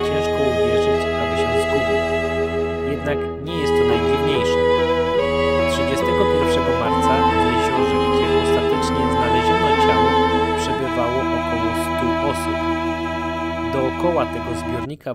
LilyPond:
<<
  \new Staff \with { instrumentName = "Violin" } { \time 4/4 \key e \major \tempo 4 = 68 dis''4 e''2~ e''8 r8 | b''8 gis''8 b''8 gis''8 b''8 gis''8 b''8 gis''8 | c'''8 a''8 c'''8 a''8 c'''8 a''8 c'''8 a''8 | gis''1 | }
  \new Staff \with { instrumentName = "Violin" } { \time 4/4 \key e \major gis'2.~ gis'8 r8 | gis'4 b'4 cis''4 b'4 | a'4 gis'4 a'2 | e'1 | }
  \new Staff \with { instrumentName = "Viola" } { \time 4/4 \key e \major gis'2.~ gis'8. r16 | gis'8 e'8 gis'8 e'8 gis'8 e'8 gis'8 e'8 | c'8 e'8 c'8 e'8 c'8 e'8 c'8 e'8 | e'1 | }
  \new Staff \with { instrumentName = "Cello" } { \clef bass \time 4/4 \key e \major e,2.~ e,8. r16 | e,4 e,4 e,4 e,4 | e,4 e,4 e,4 e,4 | e,1 | }
>>